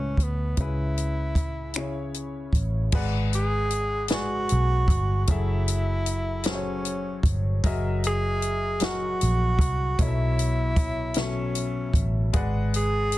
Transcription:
Already playing: C#2 A2 A3 C#4 F#4 B4
0.17 D2, kick, closed hi-hat
0.23 B3
0.57 C#2 C#3 C#4 E4 G#4 B4, kick, closed hi-hat
0.61 E4
0.98 closed hi-hat
1.35 kick, closed hi-hat
1.74 C#3 C#4 E4 G#4, finger snap, closed hi-hat
1.78 C#5
2.14 closed hi-hat
2.53 A1, kick, closed hi-hat
2.92 G#1 G#3 G#4 B4 D5 F#5, kick, crash
3.33 G#4, closed hi-hat
3.71 closed hi-hat
4.08 G#3 G#4 B4 D5, snare, closed hi-hat
4.12 F#4 G#5
4.49 B1, closed hi-hat
4.88 G1, kick, closed hi-hat
5.24 F#3 F#4, kick, closed hi-hat
5.29 F#1 E4 G#4 A4 E5
5.68 closed hi-hat
6.06 closed hi-hat
6.44 F#3 F#4 G#4, snare, closed hi-hat
6.48 C#4 A4 C5
6.55 C#5
6.85 closed hi-hat
7.23 G1, kick, closed hi-hat
7.64 F#1 F#3 F#4 G#4 A#4 D#5 E5, kick, closed hi-hat
8.04 G#4, closed hi-hat
8.42 closed hi-hat
8.80 F#3 F#4 G#4 A#4 D#5 F#5, snare, closed hi-hat
8.84 F#4
9.21 A#1, closed hi-hat
9.59 C2, kick, closed hi-hat
9.98 B1 B2 F#3 E4 A4 C#5 D#5, kick, closed hi-hat
10.08 E5
10.39 closed hi-hat
10.76 kick, closed hi-hat
11.14 B2 F#3 A4 C#5, snare, closed hi-hat
11.19 C#4 E5
11.55 closed hi-hat
11.94 A1, kick, closed hi-hat
12.33 G#3 G#4 B4 D5 F#5, kick, closed hi-hat
12.74 G#4, closed hi-hat
13.12 closed hi-hat

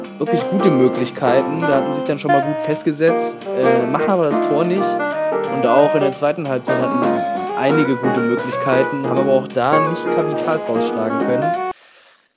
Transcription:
0.03 G2, ride
0.26 A#3, ride
0.38 F2 C4, snare, hi-hat pedal, ride
0.58 F3 A#3 C4 D#4 G4, kick, ride
0.73 D#2
0.93 snare
1.05 C2, ride
1.26 G3 C4 F4 A4
1.38 A#1, hi-hat pedal, ride
1.60 D4, ride
1.71 D2 G3 C4 F4 A4, ride
1.76 C4
2.05 C2, ride
2.29 F4
2.39 A#1 D#4, hi-hat pedal, ride
2.60 ride
2.73 D2, ride
3.07 D#2 F3 A#3 D#4 G4, ride
3.19 C2
3.29 A#1 D3
3.40 F2, hi-hat pedal, ride
3.45 G3
3.62 F3 A#3 D#4 G4, snare, ride
3.74 G2, ride
3.79 A3
3.99 D#3
4.08 D#2, ride
4.31 A3 D4 D#4 F4, kick
4.42 D2, hi-hat pedal, ride
4.64 ride
4.76 C2 F3 A#3 D#4 G4, hi-hat pedal, ride
4.80 F4
4.99 D4
5.10 D#2 D#4, ride
5.32 G3 D4 G4 A4 A#4
5.44 A#1 A#3, hi-hat pedal, ride
5.65 D4, ride
5.78 C2 D#4, ride
5.99 G3, kick
6.11 D#2, ride
6.22 C#2
6.34 A#1
6.45 C#2, hi-hat pedal, ride
6.58 A#1
6.67 G1 G3 A#3 C#4 D#4 E4, snare, ride
6.79 E2 C#4, high tom
6.91 high tom
7.02 D#3 G#3 C#4 D#4 F4, snare
7.13 G#2 F4, kick, crash
7.35 F#4, snare
7.47 F#2 G#4, hi-hat pedal, ride
7.68 F#3 B3 F4 A#4, snare, ride
7.80 F2 B4, ride
8.03 D#3 G#3 C#4 F#4 G#4
8.14 D#2 A#4, ride
8.37 B4, muted upright bass stroke, snare
8.49 B1 C#5, hi-hat pedal, ride
8.71 F3 A#3 D#4 G#4 B4, ride
8.82 A#1, hi-hat pedal, ride
9.03 F3 A#3 D#4 G#4, ride
9.15 G#1 D#3 G#3 C#4 F#4, ride
9.50 B1, hi-hat pedal, ride
9.71 F3 A#3 D#4 G#4 C#5
9.83 C#2 B4, ride
10.05 F3 A#3 D#4 G#4 A#4
10.17 D#2, ride
10.22 G#4
10.29 B1
10.34 D#4
10.40 G#1 B3, kick
10.50 F2, hi-hat pedal, ride
10.55 G#3
10.74 F3 A#3 D#4 G#4, kick, ride
10.84 F#2 B3, ride
11.09 C#4
11.19 G#2 D#3 G#3 C#4 D#4 F#4, ride
11.42 F4, ride
11.53 F#2 F#4, hi-hat pedal, ride

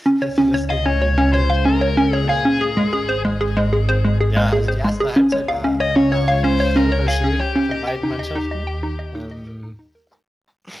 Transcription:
0.06 C#2 C#4
0.22 C#5
0.38 C#4
0.54 C#5
0.69 D#5 F5
0.86 C#4 C#5
1.02 C#5
1.18 C#4
1.33 C5 C#5
1.50 F5
1.65 C#4 A#4
1.81 C#5
1.97 C#4
2.13 G#4 C#5
2.29 G#4 F5
2.45 C#4
2.61 G#1 G#4
2.77 G#3
2.93 G#4
3.09 C5
3.25 G#3
3.41 G#4
3.57 G#3
3.73 G#4
3.89 C5
4.05 G#3
4.21 G#4
4.37 G#3
4.53 G#4
4.68 C5
4.84 G#3
5.00 G#4
5.16 C#2 C#4
5.32 C#5
5.48 F5
5.64 C#4
5.80 C#5 D#5
5.96 C#4 C#5
6.12 C#5
6.28 F5
6.44 C#4 C5
6.60 C#5
6.76 C#4 A#4
6.92 C#5
7.08 G#4 F5
7.24 C#4
7.40 G4 C#5
7.56 C#4
7.71 D#2 D#5
7.87 G5
8.03 D#4
8.19 D#5
8.35 D#4
8.51 D#5
8.67 G5
8.83 D#4
8.99 D#5
9.15 D#4
9.31 D#5
9.47 A#4
9.63 D#4
9.79 D#4
9.95 A#4
10.11 A#4

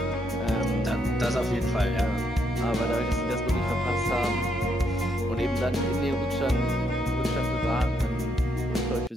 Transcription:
Already playing: F#1 F#2 C#3 F3 A#3 C#4 D#4 F4 A#4
0.10 F3 A#3 C#4 A#4
0.29 F3 A#3 C#4 A#4, shaker
0.48 B1 B2 D#3 F#3 A#3 C#4 D#4 F#4, kick, shaker
0.67 shaker
0.86 F#3 A#3 B3 D#4 F#4, shaker
1.05 B1 A#3 D#4 F#4, shaker
1.23 B2 F#3 D#4 F#4, snare, shaker
1.42 D#4, shaker
1.61 B1 F#3 A#3 D#4 F#4, shaker
1.80 A#3 D#4 F#4, kick, shaker
1.99 D#3, kick, shaker
2.17 A#3 D#4 F#4, shaker
2.37 B1 D#4, kick, shaker
2.55 A#3 D#4 F#4, snare, shaker
2.74 B2 F#3 A#3 D#4 F#4, snare, shaker
2.93 D#4, shaker
3.12 F#3 A#3 D#4 F#4, kick, shaker
3.30 A#3 D#4 F#4, shaker
3.49 F#1 F#2 C#3 F3 A#3 C#4 F4 A#4, kick, shaker
3.68 A#3, shaker
3.86 F3 A#3 C#4 A#4
4.05 F#1 F3 A#3 C#4 F4 A#4, shaker
4.24 F#2 C#3 F3 A#3 C#4 A#4, snare, shaker
4.43 C#4, shaker
4.61 F#1 F3 A#3 C#4 A#4, shaker
4.80 A#3 C#4 A#4, kick, shaker
4.84 F3
4.99 F3 F4, shaker
5.18 F3 A#3 C#4 A#4, shaker
5.37 F#1 C#4
5.55 F3 A#3 C#4 F4 A#4, snare, shaker
5.74 F#2 C#3 F3 A#3 C#4 A#4, snare, shaker
5.93 C#4, shaker
6.11 F3 A#3 C#4 A#4
6.31 F3 A#3 C#4 A#4, shaker
6.49 B1 B2 D#3 F#3 A#3 D#4 F#4, kick, shaker
6.69 A#3, shaker
6.86 F#3 A#3 D#4 F#4
7.06 B1 A#3 D#4 F#4, shaker
7.24 B2 F#3 A#3 D#4 F#4, snare, shaker
7.43 D#4, shaker
7.62 B1 F#3 A#3 D#4 F#4
7.81 D#4, kick, shaker
8.00 D#3 A#3, kick, shaker
8.19 A#3 D#4 F#4, shaker
8.38 B1 D#4, kick, shaker
8.56 A#3 D#4 F#4, shaker
8.74 B2 F#3 A#3 D#4 F#4, snare, shaker
8.95 D#4, shaker

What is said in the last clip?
Ähm, das, das, auf jeden Fall, ja. ja. Aber ja. dadurch, dass sie das wirklich verpasst haben und eben dann in den Rückstand, in Rückstand geraten, dann wurde es, glaube ich, für